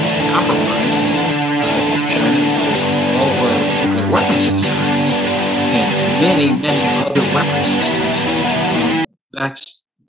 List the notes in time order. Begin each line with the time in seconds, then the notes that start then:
0.03 E3 A3 D4
0.19 D3 E3 A3 D4
0.67 E3 A3 D4
0.82 D3 E3 A3 D4
1.14 D3 E3 A3 D4
1.31 muted overdriven electric guitar stroke
1.62 E3 A3 D4
1.77 D3 E3 A3 D4
1.95 muted overdriven electric guitar stroke
2.09 D3 E3 A3 D4
2.25 E3 A3 D4
2.57 E3 A3 D4
2.74 G2 D3 G3 B3 D4
3.21 G3 B3 D4
3.36 G2 D3 G3 B3 D4
3.68 D3 G3 B3 D4
3.84 muted overdriven electric guitar stroke
4.16 G3 B3 D4
4.31 D3 G3 B3 D4
4.48 muted overdriven electric guitar stroke
4.62 G2 D3 G3 B3 D4
4.78 G3 B3 D4
5.10 G3 B3 D4
5.26 G2 D3 G3 B3 D4
5.73 G3 B3 D4
5.89 G2 D3 G3 B3 D4
6.21 D3 G3 B3 D4
6.37 muted overdriven electric guitar stroke
6.68 G3 B3 D4
6.85 D3 G3 B3 D4
7.01 muted overdriven electric guitar stroke
7.16 G2 D3 G3 B3 D4
7.32 G3 B3 D4
7.64 G3 B3 D4
7.80 E3 G3 B3 E4
8.27 G3 B3 E4
8.43 E3 G3 B3 E4
8.75 E3 G3 B3 E4
8.92 muted overdriven electric guitar stroke